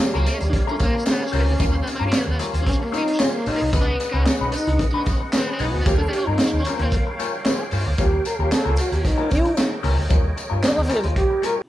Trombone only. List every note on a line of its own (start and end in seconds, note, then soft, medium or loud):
0.01 0.17 G3 medium
0.15 0.30 F#3 medium
0.28 0.42 A3 medium
0.40 0.69 G3 medium
0.68 0.81 A3 medium
0.80 1.09 A#3 loud
1.08 2.41 C#4 medium
2.68 2.80 C#4 loud
2.82 2.95 A#3 medium
2.94 3.22 D#4 loud
3.20 3.37 C#4 loud
3.36 3.50 A#3 medium
3.48 3.73 D#4 loud
3.74 4.17 B3 medium
4.15 4.58 C#4 medium
4.56 4.81 D#4 medium
5.36 5.50 B3 medium
5.48 5.62 C#4 medium
5.61 5.74 D#4 medium
5.72 5.85 F#4 medium
5.86 5.97 G4 loud
5.98 6.12 A4 loud
6.11 6.27 G4 medium
6.25 6.67 D#4 medium
6.66 6.81 C#4 medium
6.80 7.07 A#3 medium
8.00 8.24 G4 loud
8.27 8.41 A#4 medium
8.40 8.55 G4 loud
8.53 8.79 A4 loud
8.80 8.92 F#4 loud
8.93 9.06 G4 medium
9.05 9.33 D#4 medium
9.32 9.49 C#4 medium
9.47 9.73 D#4 medium
11.18 11.46 G4 loud
11.45 11.58 A#4 loud
11.59 11.62 G4 loud